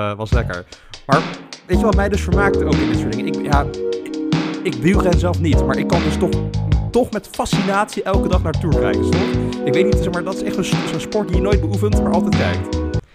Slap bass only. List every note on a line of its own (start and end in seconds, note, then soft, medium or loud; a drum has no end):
0.32 0.46 F#1 medium
1.93 2.06 D#2 medium
2.14 2.26 D#2 medium
2.32 2.46 F#1 medium
2.54 2.79 D#2 medium
2.94 3.06 F#1 medium
3.53 3.66 F#1 medium
5.13 5.55 F#2 medium
5.53 5.67 C#2 loud
5.92 6.19 D#2 medium
6.33 6.46 G#1 medium
6.54 6.66 G#1 medium
6.72 6.86 G#1 medium
8.33 8.46 F#2 medium
8.54 8.66 F#1 medium
8.72 8.86 G#1 medium
8.94 9.19 F2 medium
9.34 9.46 G#1 medium
9.93 10.06 G#1 medium
11.53 11.93 G#2 medium
11.93 12.06 D#2 medium
12.14 muted slap bass stroke soft
12.32 12.59 F#2 medium
12.72 12.86 D#2 medium
12.94 12.99 G#1 medium